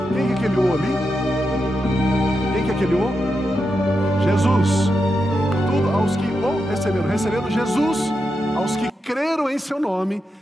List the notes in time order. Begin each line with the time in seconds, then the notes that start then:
Already playing: D3 G3 D4 G4 A4
0.08 C2 C3 G3 D#4 G4 D#5 G5
0.40 G4
0.69 G3
0.96 D#3 D#4
1.27 G4
1.55 G3
1.84 G2 D#4 D#5 G5
2.14 G4
2.43 G3
2.70 D#3 C4 D#4 D#5
3.00 G4
3.14 C4 C5
3.29 G3
3.57 G1 G2 G3 A#3 D4 D5
3.87 G4
4.00 C5
4.16 A#3
4.43 A#3 D4 A#4
4.73 G4
4.87 A#4 D5 A#5
5.01 A#3
5.30 D3 G3 A4 C5 A5
5.53 F#4 F#5
5.60 G4
5.75 G4 G5
5.89 A#3
5.97 F#4 F#5
6.19 C4 D4 G4 A#4 G5
6.51 G4
6.66 A#3 D5
6.81 A#3
7.12 D2 F#3 A3 A4 F#5 A5
7.45 F#4
7.77 A3
8.07 D4
8.38 F#4
8.69 A3